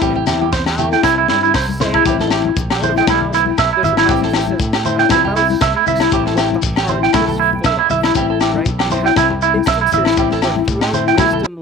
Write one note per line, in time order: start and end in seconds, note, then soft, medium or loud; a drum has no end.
0.01 0.24 A1 loud
0.01 0.18 G3 medium
0.01 0.18 C4 medium
0.01 0.18 E4 medium
0.01 0.12 G4 medium
0.01 kick medium
0.01 low conga medium
0.01 shekere medium
0.16 0.24 G4 medium
0.16 high conga medium
0.27 0.93 E2 medium
0.27 0.45 C4 soft
0.27 0.43 E4 medium
0.27 0.37 G4 medium
0.27 snare medium
0.27 low conga medium
0.27 low agogo medium
0.27 shekere medium
0.41 0.49 G4 medium
0.41 high conga medium
0.52 0.62 C5 medium
0.52 kick medium
0.52 snare medium
0.52 shekere medium
0.66 0.75 G4 medium
0.66 snare medium
0.66 low agogo medium
0.78 0.96 C4 medium
0.78 0.94 E4 medium
0.78 0.88 G4 medium
0.78 high conga medium
0.78 low conga medium
0.78 shekere medium
0.92 1.01 G5 medium
0.92 snare soft
0.92 shekere soft
1.03 1.25 C2 loud
1.03 1.20 G3 medium
1.03 1.21 C4 medium
1.03 1.13 E4 medium
1.03 1.21 E4 medium
1.03 kick medium
1.03 snare medium
1.03 low agogo medium
1.03 shekere medium
1.18 1.26 E4 medium
1.28 1.51 G2 medium
1.28 1.39 E4 medium
1.28 1.46 E4 medium
1.28 snare medium
1.28 high conga medium
1.33 1.47 C4 soft
1.43 1.51 E4 medium
1.43 shekere soft
1.54 1.98 C2 medium
1.54 1.65 C5 medium
1.54 kick medium
1.54 snare medium
1.54 low agogo medium
1.54 shekere medium
1.69 high conga medium
1.80 1.97 E4 medium
1.80 1.90 C5 medium
1.80 snare medium
1.80 low conga medium
1.80 shekere medium
1.84 1.98 C4 soft
1.94 2.02 E4 medium
1.94 kick medium
1.94 low agogo medium
2.06 2.50 A1 loud
2.06 2.22 G3 medium
2.06 2.23 C4 medium
2.06 2.23 E4 medium
2.06 2.16 G4 medium
2.06 kick loud
2.06 shekere medium
2.20 2.28 A4 medium
2.20 snare soft
2.20 high conga medium
2.30 2.48 E4 medium
2.30 2.42 G4 medium
2.30 snare medium
2.30 low agogo medium
2.30 shekere medium
2.35 2.49 C4 medium
2.45 high conga medium
2.56 3.00 A#1 medium
2.56 kick loud
2.56 shekere medium
2.70 2.79 G4 medium
2.70 snare medium
2.70 low agogo medium
2.82 3.00 C4 medium
2.82 2.98 E4 medium
2.82 2.93 C5 medium
2.82 low conga medium
2.82 shekere medium
2.96 3.05 G5 medium
2.96 snare soft
3.07 3.51 B1 loud
3.07 3.24 A3 medium
3.07 3.24 B3 medium
3.07 3.25 E4 medium
3.07 3.19 E4 medium
3.07 kick loud
3.07 snare medium
3.07 high conga medium
3.07 low agogo medium
3.07 shekere medium
3.20 low conga medium
3.33 3.51 B3 soft
3.33 3.49 E4 medium
3.33 3.44 E4 medium
3.33 snare soft
3.33 shekere medium
3.46 high conga medium
3.58 3.70 B1 loud
3.58 3.69 E5 medium
3.58 kick loud
3.58 snare medium
3.58 low agogo medium
3.58 shekere medium
3.73 3.81 E4 medium
3.83 4.06 G#1 loud
3.83 4.01 B3 medium
3.83 4.00 E4 medium
3.83 3.94 E5 medium
3.83 high conga medium
3.83 low conga medium
3.83 shekere medium
3.97 4.06 E4 medium
3.97 snare medium
3.97 low agogo medium
4.09 4.53 A1 loud
4.09 4.25 G3 medium
4.09 4.26 C4 medium
4.09 4.26 E4 medium
4.09 4.19 G4 loud
4.09 kick loud
4.09 shekere medium
4.22 4.32 A4 medium
4.22 snare soft
4.22 high conga medium
4.33 4.52 C4 soft
4.33 4.50 E4 medium
4.33 4.45 G4 medium
4.33 snare medium
4.33 low agogo medium
4.33 shekere medium
4.47 high conga medium
4.59 5.03 A2 loud
4.59 kick medium
4.59 shekere medium
4.73 4.83 G4 medium
4.73 snare medium
4.73 low agogo medium
4.85 5.03 C4 medium
4.85 5.01 E4 medium
4.85 4.95 C5 medium
4.85 low conga medium
4.85 shekere medium
4.98 5.07 G5 medium
4.98 snare soft
5.09 5.54 C2 loud
5.09 5.26 G3 medium
5.09 5.27 C4 medium
5.09 5.21 E4 medium
5.09 5.28 E4 medium
5.09 kick loud
5.09 snare medium
5.09 high conga medium
5.09 low agogo medium
5.09 shekere loud
5.25 5.33 G4 medium
5.25 low conga medium
5.35 5.52 E4 medium
5.35 5.46 E4 medium
5.35 snare soft
5.35 shekere medium
5.39 5.54 C4 soft
5.50 high conga medium
5.61 5.73 C2 loud
5.61 5.72 E5 medium
5.61 kick loud
5.61 snare medium
5.61 low agogo medium
5.61 shekere loud
5.76 5.84 E4 medium
5.86 6.09 C2 loud
5.86 6.04 C4 medium
5.86 6.03 E4 medium
5.86 5.97 E5 medium
5.86 high conga medium
5.86 low conga medium
5.86 shekere medium
6.00 6.09 E4 medium
6.00 snare medium
6.00 low agogo medium
6.12 6.56 A1 loud
6.12 6.29 G3 medium
6.12 6.29 C4 medium
6.12 6.30 E4 loud
6.12 6.23 G4 loud
6.12 kick medium
6.12 shekere loud
6.26 6.35 A4 medium
6.26 snare soft
6.26 high conga medium
6.37 6.55 C4 medium
6.37 6.54 E4 medium
6.37 6.48 G4 medium
6.37 snare medium
6.37 low agogo medium
6.37 shekere medium
6.51 high conga medium
6.62 7.07 A1 loud
6.62 kick medium
6.62 shekere loud
6.76 6.86 G4 medium
6.76 snare medium
6.76 low agogo medium
6.88 7.06 C4 medium
6.88 7.04 E4 medium
6.88 6.99 C5 medium
6.88 low conga medium
6.88 shekere medium
7.03 7.11 G5 medium
7.03 snare soft
7.13 7.57 B1 loud
7.13 7.30 A3 medium
7.13 7.30 B3 loud
7.13 7.24 E4 medium
7.13 7.31 E4 loud
7.13 kick loud
7.13 snare medium
7.13 high conga medium
7.13 low agogo medium
7.13 shekere loud
7.28 7.36 A4 medium
7.28 low conga medium
7.39 7.57 B3 soft
7.39 7.49 E4 medium
7.39 muted nylon-string guitar stroke medium
7.53 high conga medium
7.64 7.76 B1 loud
7.64 7.75 E5 medium
7.64 kick loud
7.64 snare medium
7.64 low agogo medium
7.64 shekere loud
7.79 7.87 E4 medium
7.90 8.12 B1 loud
7.90 8.06 E4 medium
7.90 8.00 E5 medium
7.90 high conga medium
7.90 low conga medium
7.90 shekere medium
8.03 8.12 E4 medium
8.03 snare medium
8.03 low agogo medium
8.15 8.59 A1 loud
8.15 8.31 G3 medium
8.15 8.32 C4 medium
8.15 8.32 E4 medium
8.15 8.26 G4 loud
8.15 kick medium
8.15 shekere loud
8.30 8.38 A4 medium
8.41 8.58 C4 medium
8.41 8.57 E4 medium
8.41 8.51 G4 medium
8.41 snare medium
8.41 low agogo medium
8.41 shekere medium
8.54 high conga medium
8.65 9.09 B1 medium
8.65 kick medium
8.65 shekere medium
8.79 8.88 G4 medium
8.79 snare medium
8.79 low agogo medium
8.90 9.09 C4 medium
8.90 9.07 E4 medium
8.90 9.01 C5 medium
8.90 low conga medium
8.90 shekere medium
9.05 9.13 G5 medium
9.05 snare soft
9.16 9.60 C2 loud
9.16 9.33 G3 medium
9.16 9.33 C4 medium
9.16 9.27 E4 medium
9.16 9.34 E4 loud
9.16 kick loud
9.16 snare medium
9.16 high conga medium
9.16 low agogo medium
9.16 shekere loud
9.30 muted clean electric guitar stroke medium
9.30 low conga medium
9.42 9.60 C4 soft
9.42 9.58 E4 medium
9.42 9.52 E4 medium
9.42 shekere medium
9.55 high conga medium
9.66 9.90 B1 medium
9.66 9.77 E5 medium
9.66 kick loud
9.66 snare medium
9.66 low agogo medium
9.66 shekere medium
9.81 9.89 E4 medium
9.92 10.15 A1 medium
9.92 10.09 E4 medium
9.92 10.03 E5 medium
9.92 high conga medium
9.92 low conga medium
9.92 shekere medium
9.96 10.10 C4 medium
10.05 10.15 E4 medium
10.05 snare medium
10.05 low agogo medium
10.16 10.61 A1 loud
10.16 10.34 G3 medium
10.16 10.34 C4 medium
10.16 10.35 E4 medium
10.16 10.28 G4 medium
10.16 kick loud
10.16 shekere loud
10.31 10.40 A4 medium
10.31 snare soft
10.31 high conga medium
10.42 10.59 E4 medium
10.42 10.53 G4 medium
10.42 snare medium
10.42 low agogo medium
10.42 shekere medium
10.47 10.61 C4 soft
10.56 high conga medium
10.68 11.11 A2 medium
10.68 kick loud
10.68 shekere medium
10.81 10.91 G4 medium
10.81 snare medium
10.81 low agogo medium
10.93 11.11 C4 medium
10.93 11.10 E4 medium
10.93 11.03 C5 medium
10.93 low conga medium
10.93 shekere medium
11.07 11.16 G5 medium
11.07 snare soft
11.18 11.46 B1 loud
11.18 11.35 A3 medium
11.18 11.35 B3 medium
11.18 11.29 E4 medium
11.18 11.36 E4 loud
11.18 kick loud
11.18 snare medium
11.18 high conga medium
11.18 low agogo medium
11.18 shekere loud
11.32 11.41 A4 medium
11.32 low conga medium
11.43 11.46 E4 medium
11.43 snare soft